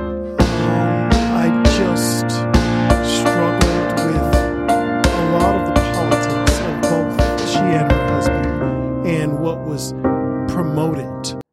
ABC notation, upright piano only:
X:1
M:4/4
L:1/16
Q:1/4=84
K:Bbmix
V:1 name="Upright piano"
z2 [B,,F,B,DB]2 z2 [B,B]2 z [Dd]2 z3 [B,,F,D]2 | [DFBd] z [DFBd] z [DFBc] z [DFBf] z [DFBd] z [DFBf] z [DFBc] z [DFBf] z | [DFBd] z [DFBd] z [DFBd] z [DFBd] z [DFBd] z [DFBf] z [DFBc] z [DFBc] z | [CEGc]6 z2 [CEGB]6 z2 |]
V:2 name="Upright piano" clef=bass
z16 | [B,,,B,,]16 | [B,,,B,,]16 | [C,,C,]16 |]